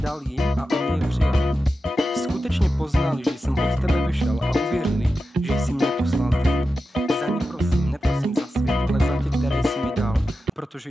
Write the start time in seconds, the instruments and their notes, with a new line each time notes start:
0.06 muted clean electric guitar stroke, closed hi-hat, tambourine, muted conga
0.26 muted picked electric bass stroke, closed hi-hat
0.37 picked electric bass C#2, clean electric guitar F4 B4 D#5, closed hi-hat, tambourine
0.57 muted clean electric guitar stroke, closed hi-hat, high conga
0.70 clean electric guitar F4 B4 D#5, snare, tambourine
0.88 picked electric bass F2, muted conga
1.01 picked electric bass B1, muted clean electric guitar stroke, closed hi-hat, high conga, low conga
1.21 picked electric bass C2, clean electric guitar F4 B4 D#5, kick, closed hi-hat
1.33 picked electric bass C#2, clean electric guitar F4 B4 D#5, kick, closed hi-hat, tambourine, muted conga, low conga
1.52 snare, closed hi-hat, muted conga
1.66 muted clean electric guitar stroke, kick, closed hi-hat, tambourine
1.84 clean electric guitar F4 B4 D#5, muted picked electric bass stroke, snare, closed hi-hat
1.97 clean electric guitar F4 B4 D#5, snare, tambourine, muted conga
2.16 closed hi-hat, high conga
2.29 muted clean electric guitar stroke, muted picked electric bass stroke, closed hi-hat, tambourine, high conga, low conga
2.49 picked electric bass F2, muted clean electric guitar stroke, snare, closed hi-hat
2.61 picked electric bass C#2, muted clean electric guitar stroke, kick, closed hi-hat, tambourine, muted conga
2.81 muted conga
2.93 picked electric bass C#3, clean electric guitar F4 B4 D#5, kick, closed hi-hat, tambourine
3.12 muted clean electric guitar stroke, closed hi-hat, high conga
3.24 muted clean electric guitar stroke, snare, tambourine
3.43 picked electric bass C#2, muted clean electric guitar stroke, closed hi-hat, muted conga
3.55 picked electric bass B1, clean electric guitar F4 B4 D#5, open hi-hat, tambourine, high conga, low conga
3.77 picked electric bass C2, muted clean electric guitar stroke, closed hi-hat
3.88 picked electric bass C#2, clean electric guitar C#4 F4 B4 D#5, kick, closed hi-hat, tambourine, muted conga, low conga
4.09 muted clean electric guitar stroke, snare
4.20 clean electric guitar B3, muted clean electric guitar stroke, closed hi-hat, tambourine
4.41 picked electric bass B1, clean electric guitar F4 B4 D#5, snare, closed hi-hat
4.52 clean electric guitar F4 B4 D#5, snare, tambourine
4.72 muted picked electric bass stroke, closed hi-hat, muted conga, high conga
4.85 picked electric bass G#1, clean electric guitar G#3, muted clean electric guitar stroke, closed hi-hat, tambourine, high conga, low conga
5.05 muted clean electric guitar stroke, kick, snare, closed hi-hat
5.15 closed hi-hat, tambourine
5.20 muted clean electric guitar stroke
5.36 clean electric guitar F3, muted picked electric bass stroke, closed hi-hat
5.48 picked electric bass C#2, clean electric guitar G#3 F4 B4 D#5, closed hi-hat, tambourine
5.68 muted clean electric guitar stroke, closed hi-hat, high conga
5.79 clean electric guitar F4 B4 D#5, muted clean electric guitar stroke, snare, tambourine, muted conga
5.99 picked electric bass F2, clean electric guitar B3, closed hi-hat, muted conga
6.11 picked electric bass B1, clean electric guitar C#4, muted clean electric guitar stroke, closed hi-hat, tambourine, high conga, low conga
6.31 picked electric bass C2, clean electric guitar F4 B4 D#5, kick, closed hi-hat
6.44 picked electric bass C#2, clean electric guitar C#4 F4 B4 D#5, kick, closed hi-hat, tambourine, muted conga, low conga
6.63 snare, muted conga
6.76 muted clean electric guitar stroke, closed hi-hat, tambourine
6.95 clean electric guitar B3 F4 B4 D#5, muted picked electric bass stroke, snare, closed hi-hat
7.08 clean electric guitar F4 B4 D#5, snare, tambourine
7.28 clean electric guitar G#3, high conga
7.39 muted clean electric guitar stroke, muted picked electric bass stroke, closed hi-hat, tambourine, high conga, low conga
7.59 picked electric bass F2, clean electric guitar F3, muted clean electric guitar stroke, snare, closed hi-hat
7.71 picked electric bass C#2, clean electric guitar F3, muted clean electric guitar stroke, kick, closed hi-hat, tambourine
7.92 muted conga
8.03 picked electric bass C#3, clean electric guitar F4 B4 D#5, muted clean electric guitar stroke, kick, closed hi-hat, tambourine
8.23 clean electric guitar G#3, muted clean electric guitar stroke, closed hi-hat, high conga
8.35 muted clean electric guitar stroke, snare, tambourine
8.55 picked electric bass C#2, clean electric guitar B3, muted clean electric guitar stroke, closed hi-hat, muted conga
8.67 picked electric bass B1, clean electric guitar F4 B4 D#5, muted clean electric guitar stroke, closed hi-hat, tambourine, high conga, low conga
8.87 picked electric bass C2, clean electric guitar G#3, closed hi-hat
9.00 picked electric bass C#2, clean electric guitar C#4 F4 B4 D#5, kick, closed hi-hat, tambourine, low conga
9.19 muted clean electric guitar stroke, snare, muted conga
9.32 clean electric guitar B3, muted clean electric guitar stroke, closed hi-hat, tambourine
9.51 picked electric bass B1, clean electric guitar F4 B4 D#5, snare, closed hi-hat
9.64 clean electric guitar F4 B4 D#5, snare, tambourine, muted conga
9.83 muted picked electric bass stroke, closed hi-hat, muted conga, high conga
9.96 picked electric bass G#1, clean electric guitar G#3, muted clean electric guitar stroke, closed hi-hat, tambourine, high conga, low conga
10.15 muted clean electric guitar stroke, kick, snare, closed hi-hat
10.27 muted clean electric guitar stroke, closed hi-hat, tambourine, muted conga